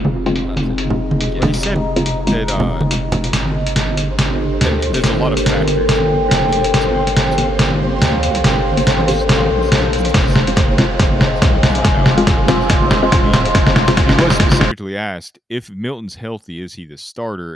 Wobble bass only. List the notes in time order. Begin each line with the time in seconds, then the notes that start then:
Already playing: F1
3.33 G1
4.61 D2
5.04 G1
6.31 F1
6.74 G1
8.01 D2
8.44 G1
8.87 G#1
9.51 A#1
10.14 F1
11.42 C2
11.85 F1
13.12 D#1
13.55 F1